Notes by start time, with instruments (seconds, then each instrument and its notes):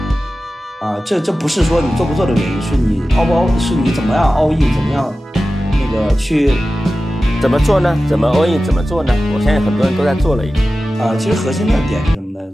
Already playing: overdriven electric guitar B3 D4, lead electric guitar B4, harmonica D5
0.10 kick, crash
1.32 tonewheel organ A3 B3
1.36 tonewheel organ C4 D4
1.42 tonewheel organ E4 F4
1.47 tonewheel organ G4 A4
1.53 tonewheel organ B4 C5
1.59 fingered electric bass E1, overdriven electric guitar E2, tonewheel organ G#3 E4 G#4 B4 D5, kick, crash
1.98 open hi-hat
2.36 fingered electric bass A1, overdriven electric guitar A2, snare, open hi-hat
2.74 fingered electric bass E1, overdriven electric guitar E2, kick, open hi-hat
3.11 fingered electric bass A#1, overdriven electric guitar A#2, kick, open hi-hat
3.48 kick, open hi-hat
3.86 fingered electric bass A1, overdriven electric guitar A2, snare, open hi-hat
4.23 fingered electric bass E1, overdriven electric guitar E2, kick, open hi-hat
4.61 fingered electric bass D2, overdriven electric guitar D3, tonewheel organ E4 G#4 B4, kick, open hi-hat
4.98 muted overdriven electric guitar stroke, muted fingered electric bass stroke, open hi-hat
5.35 fingered electric bass G1, overdriven electric guitar G2, snare, open hi-hat
5.73 fingered electric bass D2, overdriven electric guitar D3, kick, open hi-hat
6.10 muted fingered electric bass stroke, muted overdriven electric guitar stroke, kick, open hi-hat
6.47 fingered electric bass A1, overdriven electric guitar A2, kick, open hi-hat
6.85 snare, open hi-hat
7.22 fingered electric bass A#1, overdriven electric guitar A#2, kick, open hi-hat
7.59 fingered electric bass D2, overdriven electric guitar D3, tonewheel organ D4 D5 A5, kick, open hi-hat
7.96 open hi-hat
8.33 fingered electric bass F#2, overdriven electric guitar F#3, snare, open hi-hat
8.71 fingered electric bass D2, overdriven electric guitar D3, kick, open hi-hat
9.08 fingered electric bass G#2, overdriven electric guitar G#3, kick, open hi-hat
9.46 kick, open hi-hat
9.83 fingered electric bass F#2, overdriven electric guitar F#3, snare, open hi-hat
10.19 fingered electric bass D2, overdriven electric guitar D3, kick, open hi-hat
10.56 fingered electric bass A2, overdriven electric guitar A3, tonewheel organ D#4 A#4 D#5, kick, open hi-hat
10.84 tonewheel organ D4 A4 D5
10.95 open hi-hat
11.30 fingered electric bass F#2, overdriven electric guitar F#3, snare, open hi-hat
11.68 fingered electric bass D2, overdriven electric guitar D3, kick, open hi-hat
12.05 fingered electric bass E2, overdriven electric guitar E3, kick, high tom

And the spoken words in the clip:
啊，这这不是说你做不做的原因，是你凹不凹，是你怎么样 all in，怎么样 那个去。怎么做呢？怎么 all in？怎么做呢？我相信很多人都在做了，已经啊。其实核心的点是什么呢？